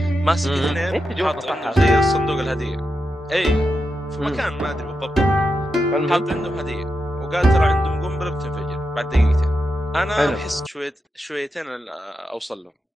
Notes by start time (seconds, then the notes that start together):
Already playing: F2 D4
0.08 darbuka ka
0.64 darbuka tek, frame drum
0.78 darbuka ka
0.92 darbuka tek
1.05 darbuka ka
1.20 darbuka tek
1.34 darbuka ka
1.48 darbuka tek
1.62 darbuka ka
1.75 D2 D3 G4, darbuka dum, frame drum
1.81 F4
1.87 G4
3.45 D2 A4, darbuka tek, frame drum
4.60 darbuka tek, frame drum
5.16 D2 G4, darbuka dum, frame drum
5.74 F4
6.30 D2, darbuka tek, frame drum
7.43 D2 G4, darbuka dum, frame drum
9.14 D2, darbuka tek, frame drum
10.27 darbuka tek, frame drum